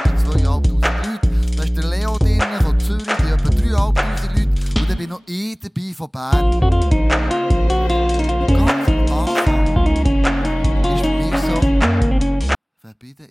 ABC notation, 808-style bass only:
X:1
M:4/4
L:1/16
Q:1/4=153
K:Bbm
V:1 name="808-style bass" clef=bass
B,,,3 F,,2 D,, B,,,4 z2 B,,,4- | B,,,6 F,,2 z2 B,,,4 z2 | G,,,3 D,,3 G,,,4 F,,,2 G,,,4 | z16 |
B,,,3 F,,2 D,, B,,,4 z2 B,,,4- | B,,,6 F,,2 z2 B,,,4 z2 | G,,,3 D,,3 G,,,4 F,,,2 G,,,4- | G,,,6 G,,,2 G,,2 G,,,4 D,,2 |]